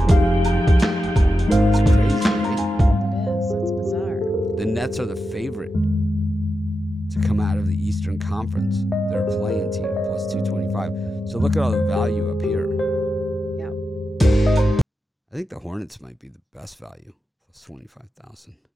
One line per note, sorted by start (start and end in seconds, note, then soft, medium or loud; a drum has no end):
0.00 0.31 G#5 medium
0.00 0.11 A#5 medium
0.00 0.11 C6 medium
0.07 0.59 F1 medium
0.07 1.02 F3 medium
0.07 1.49 F3 medium
0.07 1.49 G#3 medium
0.07 1.03 D#4 medium
0.07 1.49 D#4 medium
0.07 1.03 G4 medium
0.07 1.04 G#4 medium
0.07 1.49 G5 medium
0.07 kick loud
0.07 closed hi-hat medium
0.07 maracas medium
0.11 1.04 F5 loud
0.45 closed hi-hat medium
0.45 high woodblock medium
0.45 maracas medium
0.67 kick loud
0.67 closed hi-hat soft
0.80 finger snap medium
0.80 snare loud
0.80 closed hi-hat medium
0.80 maracas medium
1.04 1.09 F1 soft
1.04 closed hi-hat soft
1.16 1.46 F1 medium
1.16 kick medium
1.16 closed hi-hat medium
1.16 high woodblock medium
1.16 maracas soft
1.39 closed hi-hat soft
1.48 2.11 G#1 loud
1.48 2.38 G#3 medium
1.48 2.90 G#3 medium
1.48 2.90 C4 medium
1.48 2.39 D#4 medium
1.48 2.91 F4 medium
1.48 2.39 A#4 medium
1.48 2.40 C5 medium
1.48 closed hi-hat medium
1.48 maracas medium
1.52 2.22 F5 medium
1.74 closed hi-hat soft
1.74 high woodblock medium
1.86 kick loud
1.86 closed hi-hat medium
1.86 maracas medium
2.10 closed hi-hat medium
2.21 2.43 C6 medium
2.21 closed hi-hat medium
2.21 maracas medium
2.25 finger snap loud
2.25 snare loud
2.44 2.56 A#5 medium
2.44 closed hi-hat soft
2.44 high woodblock soft
2.57 2.79 G#5 medium
2.57 closed hi-hat medium
2.57 maracas soft
2.79 2.90 G1 medium
2.79 3.14 F5 medium
2.79 kick loud
2.79 closed hi-hat soft
2.92 3.94 G#2 soft
2.92 3.94 G3 soft
2.92 3.94 C4 medium
3.27 3.50 C5 medium
3.50 3.56 G#4 medium
3.63 3.84 F4 medium
3.86 4.18 G4 medium
4.21 4.32 A4 medium
4.34 5.35 A#4 medium
5.74 6.25 F2 soft
5.74 6.25 D#3 soft
5.74 6.25 G#3 medium
7.16 7.47 F2 soft
7.16 7.47 D#3 soft
7.16 7.48 G#3 soft
8.56 10.32 G#2 medium
8.56 10.32 G3 soft
8.56 10.32 C4 medium
8.92 9.13 D#5 loud
9.15 9.26 C5 medium
9.27 9.51 G#4 medium
9.50 9.86 A#4 medium
9.84 9.97 C#5 medium
9.97 10.99 D#5 medium
10.33 10.65 G#2 soft
10.33 10.65 G3 soft
10.33 10.65 C4 soft
11.39 14.17 F2 medium
11.39 14.17 D#3 soft
11.39 14.18 G#3 medium
11.73 11.97 C5 medium
11.96 12.46 G#4 medium
12.44 12.77 G4 medium
12.79 13.81 C5 medium
14.20 14.70 G#1 loud
14.20 14.81 G#3 medium
14.20 14.81 D#4 medium
14.20 14.81 G4 medium
14.20 14.81 A#4 medium
14.20 kick loud
14.20 closed hi-hat medium
14.20 crash loud
14.20 maracas medium
14.25 14.81 C5 medium
14.46 14.56 D#5 medium
14.56 14.81 C5 medium
14.56 closed hi-hat medium
14.56 high woodblock medium
14.56 maracas medium